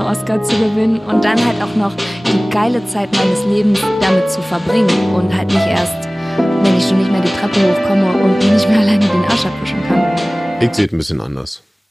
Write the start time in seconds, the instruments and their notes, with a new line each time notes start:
Already playing: upright bass C2, upright piano G#3 C4 D#4 F4 C5 C#5 D#5
0.33 upright piano G#4
0.49 upright bass G#1, brush sweep, snare
1.11 upright piano G#3 C4 D#4 F4
1.36 upright bass A#1, snare, hi-hat pedal
1.98 snare
2.24 upright bass B1, upright piano G3 A3 D#4 F#4, brush sweep, snare
3.13 upright bass C#2, snare, hi-hat pedal
3.19 upright piano B4
3.74 snare
3.83 upright piano A4
4.01 upright bass D#2, brush sweep, snare
4.09 upright piano C#5
4.69 upright piano B4
4.88 upright bass G2, upright piano G3 A3 D#4 F#4, snare, hi-hat pedal
5.49 snare
5.55 upright piano E5
5.75 upright bass E2, string section B2 D4 E4 G4 D5, brush sweep, snare
6.38 upright piano G3 B3 D4 E4
6.64 upright bass B2, snare, hi-hat pedal
7.25 snare
7.51 upright bass A2, brush sweep, snare
7.60 upright piano D5
8.13 upright piano G3 B3 D4 G4
8.20 upright piano B4
8.40 upright bass G2, snare, hi-hat pedal
8.48 upright piano D5
9.01 snare
9.09 upright piano C5
9.27 upright bass D2, string section A3 C4 D4 C5, brush sweep, snare
9.90 upright piano E3 F3 A3 C4
9.95 upright piano F5
10.15 upright bass F2, snare, hi-hat pedal
10.78 snare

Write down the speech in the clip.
Oscar zu gewinnen und dann halt auch noch die geile Zeit meines Lebens damit zu verbringen und halt nicht erst, wenn ich schon nicht mehr die Treppe hochkomme und mir nicht mehr alleine den Arsch abwischen kann. Ich sehe es ein bisschen anders.